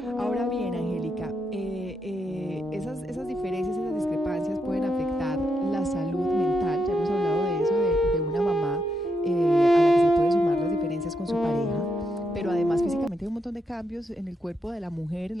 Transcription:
0.03 0.76 B3 medium
0.75 1.85 A3 medium
2.28 3.19 D#3 medium
3.18 3.92 F#4 medium
3.90 4.63 D#4 medium
4.63 5.35 C4 medium
5.33 6.13 C#4 medium
6.13 6.90 F#4 loud
6.88 7.62 G#4 loud
7.61 8.17 A#4 loud
8.34 8.80 G#4 loud
9.06 10.56 F4 loud
10.55 10.91 D#4 medium
11.29 11.68 A#3 loud
11.66 12.46 G#3 medium
12.45 12.88 F4 medium
12.87 13.07 C#4 medium

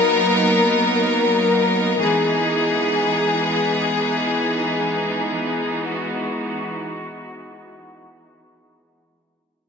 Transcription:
0.00 1.95 F#3 medium
0.00 1.95 A#3 medium
0.00 1.96 B3 medium
0.00 1.95 D#4 medium
0.00 1.95 A#4 medium
1.99 9.69 E3 medium
1.99 9.69 G#3 medium
1.99 9.69 B3 medium
1.99 9.69 D#4 medium
1.99 5.83 G#4 medium
5.87 9.69 F#4 medium

